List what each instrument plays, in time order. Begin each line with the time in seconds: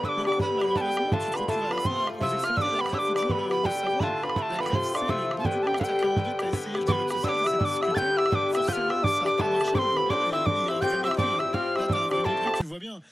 Already playing: hammered dulcimer G4 A4 B4 F5
0.04 bouzouki G2 D3 B3 G4, bassoon D4, hammered dulcimer D5, tin whistle E6, bodhran
0.09 tin whistle D6
0.25 bouzouki B3 G4, bassoon D4, hammered dulcimer D5, tin whistle D6, bodhran
0.30 bouzouki D3, bodhran
0.39 bouzouki G2 D3 B3 G4, bassoon B3, hammered dulcimer B4, tin whistle B5, bodhran
0.55 hammered dulcimer C5
0.61 bouzouki D3 B3 G4, bassoon B3, hammered dulcimer B4, tin whistle B5, bodhran
0.76 bouzouki G2 D3 B3 G4, bassoon G3, hammered dulcimer G4, tin whistle A5, bodhran
0.81 tin whistle G5
0.97 bouzouki B3 G4, bodhran
1.01 bouzouki D3
1.12 bouzouki A2 D3 D4 F4, bassoon A3, hammered dulcimer A4, tin whistle A5, bodhran
1.34 bouzouki D3 D4 F4, bassoon B3, hammered dulcimer B4, tin whistle B5, bodhran
1.48 bouzouki A2 D3 D4 F4, bassoon A3, hammered dulcimer A4, tin whistle A5, bodhran
1.69 bassoon B3, bouzouki D4 F4, hammered dulcimer B4, tin whistle B5, bodhran
1.73 bouzouki D3
1.78 bodhran
1.82 bouzouki C3 F3 A3, bassoon C4, hammered dulcimer C5, tin whistle C6, bodhran
1.87 bouzouki F4
2.07 bouzouki F3 A3 F4, bodhran
2.20 bouzouki C3 F3 A3 F4, bassoon E4, hammered dulcimer E5, tin whistle E6, bodhran
2.42 bouzouki F3 A3 F4, hammered dulcimer F5, tin whistle F6, bodhran
2.56 bouzouki G2 D3 B3 G4, bassoon D4, hammered dulcimer D5, tin whistle E6, bodhran
2.62 tin whistle D6
2.78 bouzouki D3 B3 G4, bassoon B3, hammered dulcimer B4, tin whistle B5, bodhran
2.86 bassoon C4, bodhran
2.92 bouzouki G2 D3 B3 G4, bassoon D4, hammered dulcimer D5, tin whistle E6, bodhran
2.99 tin whistle D6
3.14 bouzouki D3 B3 G4, bassoon D4, hammered dulcimer D5, tin whistle D6, bodhran
3.23 hammered dulcimer B4, bodhran
3.28 bouzouki G2 D3 B3 G4, bassoon B3, tin whistle B5 D6, bodhran
3.50 bouzouki D3 B3 G4, bassoon B3, hammered dulcimer B4, tin whistle B5, bodhran
3.63 bouzouki G2 D3 B3 G4, bassoon G3, hammered dulcimer G4, tin whistle G5, bodhran
3.75 hammered dulcimer G4
3.87 bouzouki D3 B3 G4, hammered dulcimer G4, bodhran
4.00 bouzouki A2 D3 D4 F4, bassoon A3, hammered dulcimer A4, tin whistle A5 B5, bodhran
4.22 bouzouki D3 D4 F4, bassoon B3, hammered dulcimer B4, tin whistle B5, bodhran
4.29 bodhran
4.35 bouzouki A2 D3 D4, bassoon A3 B3, hammered dulcimer A4, tin whistle B5, bodhran
4.39 bouzouki F4, tin whistle A5
4.59 bouzouki D3 D4 F4, bassoon B3, hammered dulcimer B4, tin whistle B5, bodhran
4.66 bodhran
4.72 bouzouki C3 F3 A3 F4, bassoon C4, hammered dulcimer C5, tin whistle C6, bodhran
4.94 bouzouki F3 A3 F4, bassoon D4, hammered dulcimer D5, tin whistle D6, bodhran
5.08 bouzouki C3 F3 A3 F4, bassoon E4, hammered dulcimer E5, tin whistle E6, bodhran
5.31 bouzouki F3 A3 F4, bodhran
5.37 bassoon A3, hammered dulcimer A4, tin whistle A5
5.44 bouzouki G2 D3 B3 G4, bassoon G3, hammered dulcimer G4, tin whistle G5, bodhran
5.63 bouzouki G4, tin whistle A5
5.67 bouzouki D3 B3, tin whistle G5, bodhran
5.74 bassoon A3, bodhran
5.79 bouzouki G2 D3 B3 G4, bassoon G3, tin whistle F5, bodhran
5.84 tin whistle G5
6.02 bouzouki D3 B3 G4, bodhran
6.13 bassoon F3 G3, bodhran
6.18 bouzouki D3 B3 G4
6.39 bouzouki D3 B3 G4, bodhran
6.53 bouzouki G2 D3 B3 G4, bodhran
6.74 bouzouki D3 B3 G4, bodhran
6.87 bouzouki G2 D3 B3 G4, bassoon B3, hammered dulcimer B4, tin whistle D6, bodhran
6.92 tin whistle B5
7.10 bouzouki D3 B3 G4, bassoon B3, hammered dulcimer B4, tin whistle B5, bodhran
7.23 bouzouki G2 D3 B3 G4, bassoon D4, hammered dulcimer D5, tin whistle E6, bodhran
7.29 tin whistle D6
7.45 bouzouki B3 G4, bassoon E4, hammered dulcimer E5, tin whistle E6, bodhran
7.49 bouzouki D3
7.59 bouzouki G2 D3 B3 G4, bassoon D4, hammered dulcimer D5, tin whistle E6, bodhran
7.65 tin whistle D6
7.81 bouzouki D3 B3 G4, bassoon E4, hammered dulcimer E5, tin whistle E6, bodhran
7.93 bouzouki G2, bassoon G4 A4, hammered dulcimer G5, tin whistle A6, bodhran
7.97 bouzouki D3 B3 G4, tin whistle G6
8.17 bouzouki D3 B3 G4, bassoon E4, tin whistle E6, bodhran
8.26 bodhran
8.31 bouzouki G2 D3 B3 G4, bassoon D4, hammered dulcimer D5, tin whistle E6, bodhran
8.35 tin whistle D6
8.53 bouzouki D3 B3 G4, bassoon E4, hammered dulcimer E5, tin whistle E6, bodhran
8.67 bouzouki G2 D3 B3 G4, bassoon F4, hammered dulcimer F5, tin whistle G6, bodhran
8.73 tin whistle F6
8.89 bouzouki D3 B3 G4, hammered dulcimer E5, tin whistle E6, bodhran
9.03 bouzouki G2 D3 B3 G4, bassoon D4, hammered dulcimer D5, tin whistle D6, bodhran
9.25 bouzouki D3 B3 G4, hammered dulcimer D5, tin whistle D6, bodhran
9.34 hammered dulcimer B4
9.38 bouzouki G2 D3 B3 G4, bassoon A3, hammered dulcimer A4, tin whistle A5, bodhran
9.61 bouzouki D3 B3 G4, bodhran
9.68 bodhran
9.75 bouzouki A2 F3 C4 G4, bassoon C4, hammered dulcimer C5, tin whistle C6 D6, bodhran
9.96 bouzouki F3 C4 G4, bassoon B3, hammered dulcimer B4, tin whistle B5, bodhran
10.10 bouzouki A2 F3 C4 G4, bassoon D4, hammered dulcimer D5, tin whistle D6, bodhran
10.32 bouzouki F3 C4 G4, bassoon E4, hammered dulcimer E5, tin whistle E6, bodhran
10.45 bouzouki A2 F3 C4 G4, bassoon D4, hammered dulcimer D5, tin whistle D6, bodhran
10.67 bouzouki F3 C4 G4, bassoon E4, hammered dulcimer E5, tin whistle E6, bodhran
10.81 bouzouki A2 F3 C4 G4, bassoon G4, hammered dulcimer G5, tin whistle G6, bodhran
11.04 bouzouki F3 C4 G4, bassoon E4, hammered dulcimer E5, tin whistle E6, bodhran
11.11 bodhran
11.17 bouzouki A2 F3 C4 G4, bassoon D4, hammered dulcimer D5, tin whistle D6, bodhran
11.39 bouzouki F3 C4 G4, bassoon E4, hammered dulcimer E5, tin whistle E6, bodhran
11.53 bouzouki A2 F3 C4 G4, bassoon F4, hammered dulcimer F5, tin whistle F6, bodhran
11.75 bouzouki F3 C4 G4, bassoon E4, hammered dulcimer E5, tin whistle E6, bodhran
11.85 bouzouki A2, bassoon D4 E4, tin whistle E6
11.89 bouzouki F3 C4 G4, hammered dulcimer D5, tin whistle D6, bodhran
12.10 bouzouki F3 C4 G4, bassoon D4, hammered dulcimer D5, tin whistle D6, bodhran
12.24 bouzouki A2 F3 C4 G4, bassoon A3, hammered dulcimer A4, tin whistle A5, bodhran
12.45 bouzouki F3 C4 G4, hammered dulcimer A4, bodhran
12.54 bodhran